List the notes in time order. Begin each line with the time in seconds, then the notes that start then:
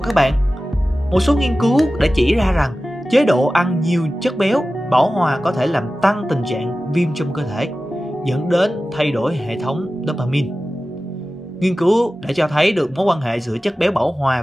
Already playing: F#1 C#3 F#3 A#3 D#4 F#4
0.10 finger snap
0.31 F#1, kick
0.73 C#2, kick
0.94 D#3 G#3 G#4
1.15 C#2 F4
1.37 F#4
1.58 C#3
1.79 C#2 A#4, finger snap
2.00 C#2, kick
2.31 B1
2.42 C#2 G#4, kick
2.63 F#3 A#3 D#4 F#4
2.84 F4
3.05 F#4
4.32 B2 D#3 D#4 F#4
4.53 F4
4.75 F#4
5.17 G#4
6.01 C#3 A#3 F#4
6.23 F4
6.43 F#4
7.70 D#3 G#3 G#4
7.91 F4
8.13 F#4
8.55 A#4
9.18 G#4
9.39 C#3 F#3 A#3 D#4 F#4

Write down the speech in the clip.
các bạn. Một số nghiên cứu đã chỉ ra rằng chế độ ăn nhiều chất béo bảo hòa có thể làm tăng tình trạng viêm trong cơ thể, dẫn đến thay đổi hệ thống dopamine. Nghiên cứu đã cho thấy được mối quan hệ giữa chất béo bảo hòa